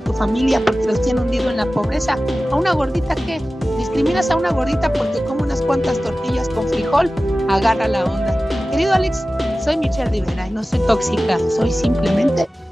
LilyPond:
<<
  \new Staff \with { instrumentName = "Soft synth lead" } { \time 4/4 \key a \dorian \tempo 4 = 135 a'8. a'8. a'8 b'8 c''4 b'8 | c''2. r4 | a'4 c''4 e''8. d''8. c''8 | b'4 b'8 b'2 r8 |
g'4 c''4 e''2 | e''2. r4 | b'4 a'4 b'8 d''4 c''8 | }
  \new Staff \with { instrumentName = "Analog synth pad" } { \time 4/4 \key a \dorian << { <a e'>1 | <c g'>1 | <a e'>1 | <e b'>1 |
<c c' g'>1~ | <c c' g'>2. r4 | <e b g'>1 | } \\ { c'1~ | c'1 | c'1 | g'1 |
r1 | r1 | fis'1 | } >> }
  \new Staff \with { instrumentName = "Analog synth bass" } { \clef bass \time 4/4 \key a \dorian a,,16 a,,16 r16 a,,16 a,,16 r16 a,,16 r16 a,,16 r16 a,,16 a,,16 a,,16 r16 a,,16 r16 | c,16 c,16 r16 c,16 c,16 r16 c,16 r16 c,16 r16 c,16 c,16 c,16 r16 c,16 r16 | a,,16 a,,16 r16 a,,16 a,,16 r16 a,,16 r16 a,,16 r16 a,,16 a,,16 a,,16 r16 a,,16 r16 | e,,16 e,,16 r16 e,,16 e,,16 r16 e,,16 r16 e,,16 r16 e,,16 e,,16 e,,16 r16 e,,16 r16 |
c,16 c,16 r16 c,16 c,16 r16 c,16 r16 c,16 r16 c,16 c,16 c,16 r16 c,16 r16 | c,16 c,16 r16 c,16 c,16 r16 c,16 r16 c,16 r16 c,16 c,16 r4 | e,16 e,16 r16 e,16 e,16 r16 e,16 r16 e,16 r16 e,16 e,16 e,16 r16 e,16 r16 | }
  \new DrumStaff \with { instrumentName = "Drums" } \drummode { \time 4/4 <hh bd>16 hh16 hh16 hh16 <hh sn>16 hh16 hh16 hh16 <hh bd>16 hh16 <hh bd>16 hh16 <hh sn>16 hh16 hh16 hh16 | <hh bd>16 hh16 hh16 hh16 <hh sn>16 hh16 hh16 hh16 <hh bd>16 hh16 <hh bd>16 hh16 <hh sn>16 hh16 hh16 hh16 | <cymc hh bd>16 hh16 hh16 hh16 <hh sn>16 hh16 hh16 hh16 <hh bd>16 hh16 <hh bd>16 hh16 <hh sn>16 hh16 hh16 hh16 | <hh bd>16 hh16 hh16 hh16 <hh sn>16 hh16 hh16 hh16 <hh bd>16 hh16 hh16 hh16 <hh sn>16 hh16 hh16 hh16 |
<hh bd>16 hh16 hh16 hh16 <hh sn>16 hh16 hh16 hh16 <hh bd>16 hh16 <hh bd>16 hh16 <hh sn>16 hh16 hh16 hh16 | <hh bd>16 hh16 hh16 hh16 <hh sn>16 hh16 hh16 hh16 <hh bd>16 hh16 <hh bd>16 hh16 <bd sn>4 | <cymc hh bd>16 hh16 hh16 hh16 <hh sn>16 hh16 hh16 hh16 <hh bd>16 hh16 <hh bd>16 hh16 <hh sn>16 hh16 hh16 hh16 | }
>>